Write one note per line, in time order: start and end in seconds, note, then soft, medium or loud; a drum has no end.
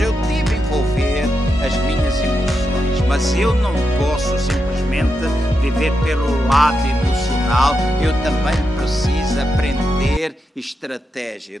0.00 0.95 G#1 loud
0.00 0.22 F#3 loud
0.00 0.98 G#3 medium
0.00 1.00 B3 medium
0.00 0.11 D#4 loud
0.00 1.61 D#4 medium
0.00 0.98 B4 medium
0.00 0.47 D#5 medium
0.00 3.41 A#5 medium
0.22 0.46 F#3 medium
0.22 closed hi-hat medium
0.47 kick loud
0.47 clap medium
0.73 0.87 F#4 medium
0.73 closed hi-hat medium
0.97 2.97 F#1 medium
0.97 1.21 F#3 medium
0.97 5.01 F#3 medium
0.97 1.22 D#5 loud
0.97 kick loud
1.23 1.47 A#3 medium
1.23 1.47 C#5 loud
1.23 closed hi-hat medium
1.28 3.40 G#4 medium
1.43 5.82 C#4 medium
1.48 1.99 E5 loud
1.48 kick loud
1.73 1.97 F#3 loud
1.73 closed hi-hat medium
1.99 2.13 C#4 loud
1.99 2.50 D#5 loud
1.99 kick loud
2.23 2.47 F#3 medium
2.23 closed hi-hat medium
2.49 3.00 C#5 loud
2.49 kick loud
2.49 clap medium
2.74 2.88 F#4 medium
2.74 closed hi-hat medium
2.99 3.98 B1 loud
2.99 4.00 B2 medium
2.99 3.24 F#3 medium
2.99 3.71 B4 loud
2.99 kick loud
3.24 3.49 C#4 medium
3.24 closed hi-hat medium
3.46 4.41 C#5 medium
3.50 kick loud
3.75 3.99 F#3 loud
3.75 4.00 D#5 loud
3.75 closed hi-hat medium
4.00 4.99 F#1 loud
4.00 4.15 C#4 loud
4.00 4.76 C#5 loud
4.00 kick loud
4.25 4.49 F#3 medium
4.25 closed hi-hat medium
4.46 5.82 G#4 medium
4.46 10.17 A#4 medium
4.51 kick loud
4.51 clap medium
4.75 4.90 F#4 medium
4.75 closed hi-hat medium
5.00 7.00 A#1 loud
5.00 5.25 A#3 medium
5.00 7.03 A#3 medium
5.00 5.48 D#5 loud
5.00 kick loud
5.25 5.50 E4 medium
5.25 closed hi-hat medium
5.32 7.03 F3 medium
5.51 6.52 C#5 loud
5.51 kick loud
5.76 6.00 A#3 loud
5.76 closed hi-hat medium
5.92 7.84 C#5 medium
6.02 6.16 A#4 loud
6.02 kick loud
6.27 6.51 A#3 medium
6.27 closed hi-hat medium
6.53 6.99 G#5 loud
6.53 kick loud
6.53 clap medium
6.78 6.92 C#5 medium
6.78 closed hi-hat medium
7.02 9.02 G#1 medium
7.02 7.26 F#3 medium
7.02 9.05 G#3 medium
7.02 8.04 F#5 loud
7.02 kick loud
7.28 7.52 B3 medium
7.28 closed hi-hat medium
7.33 9.85 D#4 medium
7.33 9.04 B4 medium
7.53 kick loud
7.78 8.02 F#3 loud
7.78 closed hi-hat medium
8.04 8.18 D#4 loud
8.04 8.80 D#5 loud
8.04 kick loud
8.28 8.53 F#3 medium
8.28 closed hi-hat medium
8.54 kick loud
8.54 clap medium
8.78 8.94 F#4 medium
8.78 closed hi-hat medium
9.04 10.17 F#1 medium
9.04 9.28 F#3 medium
9.04 10.17 F#3 medium
9.04 9.28 G#5 loud
9.04 kick loud
9.20 10.17 G#4 medium
9.30 9.54 A#3 medium
9.30 9.80 F#5 loud
9.30 closed hi-hat medium
9.55 kick loud
9.59 10.17 C#4 medium
9.79 10.04 F#3 loud
9.79 10.05 C#6 loud
9.79 closed hi-hat medium
10.05 10.17 C#4 loud
10.05 10.17 A#5 loud
10.05 kick loud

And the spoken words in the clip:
eu devo envolver as minhas emoções. Mas eu não posso simplesmente viver pelo lado emocional, eu também preciso aprender estratégia, eu